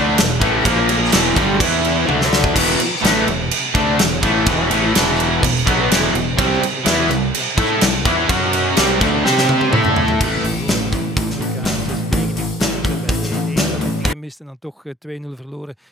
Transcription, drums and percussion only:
0.18 snare loud
0.18 crash medium
0.41 kick loud
0.41 crash medium
0.65 kick loud
0.65 crash medium
0.89 crash medium
1.12 snare loud
1.12 crash loud
1.36 kick loud
1.36 crash medium
1.60 kick loud
1.60 crash loud
1.85 crash medium
2.09 high tom medium
2.21 snare medium
2.33 snare loud
2.44 kick medium
2.56 kick loud
2.56 crash loud
2.56 crash medium
2.80 crash medium
3.04 snare loud
3.04 crash medium
3.28 crash medium
3.51 crash medium
3.75 kick loud
3.75 crash medium
3.99 snare loud
3.99 crash medium
4.23 kick loud
4.23 crash medium
4.46 kick loud
4.46 crash medium
4.71 crash medium
4.95 snare loud
4.95 crash medium
5.20 crash medium
5.43 kick loud
5.43 crash medium
5.67 kick loud
5.67 crash medium
5.91 snare loud
5.91 crash medium
6.15 crash medium
6.39 kick loud
6.39 crash medium
6.63 crash medium
6.86 snare loud
6.86 crash medium
7.11 crash medium
7.34 crash medium
7.58 kick loud
7.58 crash medium
7.81 snare loud
7.81 crash medium
8.05 kick loud
8.05 crash medium
8.29 kick loud
8.29 crash medium
8.53 crash medium
8.77 snare loud
8.77 crash medium
9.01 kick loud
9.01 crash medium
9.26 snare medium
9.38 snare medium
9.49 high tom medium
9.61 high tom medium
9.73 mid tom medium
9.85 mid tom medium
9.96 floor tom medium
10.08 floor tom loud
10.21 kick loud
10.21 crash medium
10.45 open hi-hat medium
10.68 snare loud
10.68 open hi-hat medium
10.92 kick medium
10.92 open hi-hat soft
11.17 kick loud
11.17 open hi-hat medium
11.30 snare soft
11.42 open hi-hat soft
11.65 snare loud
11.65 open hi-hat medium
11.89 open hi-hat medium
12.13 kick medium
12.13 open hi-hat medium
12.37 open hi-hat medium
12.61 snare loud
12.61 open hi-hat medium
12.85 kick medium
12.85 open hi-hat soft
13.09 kick loud
13.09 open hi-hat medium
13.23 snare soft
13.34 open hi-hat soft
13.57 snare loud
13.57 open hi-hat medium
13.81 open hi-hat soft
14.05 kick loud
14.05 open hi-hat medium

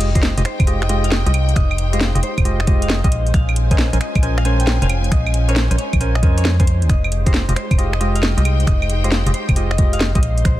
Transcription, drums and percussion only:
0.01 closed hi-hat loud
0.15 kick loud
0.15 closed hi-hat medium
0.23 snare loud
0.38 closed hi-hat medium
0.45 finger snap medium
0.45 closed hi-hat loud
0.60 kick loud
0.60 closed hi-hat soft
0.60 claves medium
0.67 closed hi-hat medium
0.82 finger snap medium
0.89 closed hi-hat loud
1.04 closed hi-hat medium
1.12 snare loud
1.27 closed hi-hat medium
1.34 closed hi-hat loud
1.34 claves medium
1.49 closed hi-hat soft
1.56 finger snap medium
1.56 kick loud
1.56 closed hi-hat medium
1.71 claves medium
1.78 closed hi-hat loud
1.93 closed hi-hat medium
2.01 snare loud
2.15 closed hi-hat medium
2.23 closed hi-hat loud
2.38 kick medium
2.38 closed hi-hat soft
2.38 claves medium
2.45 closed hi-hat medium
2.60 finger snap medium
2.67 kick loud
2.67 closed hi-hat loud
2.82 closed hi-hat medium
2.90 snare loud
3.04 kick loud
3.04 closed hi-hat medium
3.12 closed hi-hat loud
3.27 closed hi-hat soft
3.34 finger snap medium
3.34 kick loud
3.34 closed hi-hat medium
3.49 claves medium
3.56 closed hi-hat loud
3.71 kick loud
3.71 closed hi-hat medium
3.78 snare loud
3.93 closed hi-hat medium
4.01 finger snap medium
4.01 closed hi-hat medium
4.15 kick loud
4.15 closed hi-hat soft
4.15 claves medium
4.23 closed hi-hat medium
4.38 finger snap medium
4.45 closed hi-hat loud
4.60 closed hi-hat medium
4.67 snare loud
4.82 closed hi-hat medium
4.90 closed hi-hat medium
4.90 claves medium
5.04 closed hi-hat soft
5.12 finger snap medium
5.12 kick loud
5.12 closed hi-hat medium
5.27 claves medium
5.34 closed hi-hat loud
5.49 closed hi-hat medium
5.56 snare loud
5.71 closed hi-hat medium
5.78 closed hi-hat medium
5.93 kick medium
5.93 closed hi-hat soft
5.93 claves medium
6.01 closed hi-hat medium
6.15 finger snap medium
6.23 kick loud
6.23 closed hi-hat loud
6.38 closed hi-hat medium
6.45 snare loud
6.60 kick loud
6.60 closed hi-hat medium
6.67 closed hi-hat medium
6.82 closed hi-hat soft
6.89 finger snap medium
6.89 kick loud
6.89 closed hi-hat medium
7.04 claves medium
7.12 closed hi-hat loud
7.26 kick loud
7.26 closed hi-hat medium
7.34 snare loud
7.49 closed hi-hat medium
7.56 finger snap medium
7.56 closed hi-hat medium
7.71 kick loud
7.71 closed hi-hat soft
7.71 claves medium
7.79 closed hi-hat medium
7.93 finger snap medium
8.01 closed hi-hat loud
8.15 closed hi-hat medium
8.23 snare loud
8.38 closed hi-hat medium
8.45 closed hi-hat medium
8.45 claves medium
8.60 closed hi-hat soft
8.67 finger snap medium
8.67 kick loud
8.67 closed hi-hat medium
8.82 claves medium
8.90 closed hi-hat loud
9.04 closed hi-hat medium
9.12 snare loud
9.27 closed hi-hat medium
9.34 closed hi-hat medium
9.49 kick medium
9.49 closed hi-hat soft
9.49 claves medium
9.56 closed hi-hat medium
9.71 finger snap medium
9.78 kick loud
9.78 closed hi-hat loud
9.93 closed hi-hat medium
10.01 snare loud
10.15 kick loud
10.15 closed hi-hat medium
10.23 closed hi-hat medium
10.38 closed hi-hat soft
10.45 finger snap medium
10.45 kick loud
10.45 closed hi-hat medium

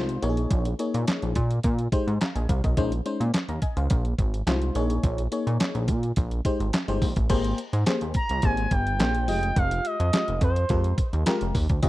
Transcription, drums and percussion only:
0.09 closed hi-hat medium
0.23 closed hi-hat medium
0.37 closed hi-hat medium
0.51 kick loud
0.51 closed hi-hat medium
0.65 closed hi-hat medium
0.79 closed hi-hat medium
0.94 closed hi-hat medium
1.07 snare loud
1.07 clap medium
1.07 closed hi-hat medium
1.22 closed hi-hat soft
1.35 kick medium
1.35 closed hi-hat medium
1.51 closed hi-hat soft
1.63 kick loud
1.63 closed hi-hat loud
1.79 closed hi-hat soft
1.92 kick medium
1.92 closed hi-hat medium
2.08 closed hi-hat soft
2.21 snare loud
2.21 clap medium
2.21 closed hi-hat medium
2.36 closed hi-hat medium
2.49 kick loud
2.49 closed hi-hat medium
2.64 kick medium
2.64 closed hi-hat medium
2.77 kick loud
2.77 closed hi-hat medium
2.92 closed hi-hat medium
3.06 closed hi-hat medium
3.21 closed hi-hat medium
3.34 snare loud
3.34 clap medium
3.34 closed hi-hat medium
3.49 closed hi-hat soft
3.62 kick medium
3.62 closed hi-hat medium
3.77 closed hi-hat medium
3.90 kick loud
3.90 closed hi-hat medium
4.05 closed hi-hat soft
4.19 kick medium
4.19 closed hi-hat medium
4.34 closed hi-hat soft
4.47 snare loud
4.47 clap medium
4.47 closed hi-hat medium
4.62 closed hi-hat medium
4.75 closed hi-hat medium
4.90 closed hi-hat medium
5.03 kick loud
5.03 closed hi-hat medium
5.18 closed hi-hat medium
5.32 closed hi-hat medium
5.47 closed hi-hat medium
5.60 snare loud
5.60 clap medium
5.60 closed hi-hat medium
5.75 closed hi-hat soft
5.88 kick medium
5.88 closed hi-hat medium
6.03 closed hi-hat soft
6.16 kick loud
6.16 closed hi-hat medium
6.31 closed hi-hat soft
6.45 kick medium
6.45 closed hi-hat medium
6.60 closed hi-hat soft
6.73 snare loud
6.73 clap medium
6.73 closed hi-hat medium
6.88 closed hi-hat medium
7.02 kick loud
7.02 open hi-hat medium
7.16 kick medium
7.16 closed hi-hat medium
7.30 kick loud
7.30 closed hi-hat medium
7.30 crash medium
7.44 closed hi-hat medium
7.58 closed hi-hat medium
7.73 closed hi-hat medium
7.86 snare loud
7.86 clap medium
7.86 closed hi-hat medium
8.01 closed hi-hat soft
8.14 kick medium
8.14 closed hi-hat medium
8.29 closed hi-hat medium
8.42 kick loud
8.42 closed hi-hat loud
8.57 closed hi-hat soft
8.71 kick medium
8.71 closed hi-hat medium
8.87 closed hi-hat soft
9.00 snare loud
9.00 clap medium
9.00 closed hi-hat loud
9.15 closed hi-hat medium
9.28 open hi-hat medium
9.43 closed hi-hat medium
9.56 kick loud
9.56 closed hi-hat medium
9.71 closed hi-hat medium
9.85 closed hi-hat medium
10.00 closed hi-hat medium
10.13 snare loud
10.13 clap medium
10.13 closed hi-hat medium
10.28 closed hi-hat soft
10.41 kick medium
10.41 closed hi-hat medium
10.56 closed hi-hat medium
10.69 kick loud
10.69 closed hi-hat medium
10.84 closed hi-hat soft
10.98 kick medium
10.98 closed hi-hat medium
11.13 closed hi-hat soft
11.26 snare loud
11.26 clap medium
11.26 closed hi-hat medium
11.41 closed hi-hat medium
11.55 kick loud
11.55 open hi-hat medium
11.69 kick medium
11.69 closed hi-hat medium
11.83 kick loud
11.83 closed hi-hat medium

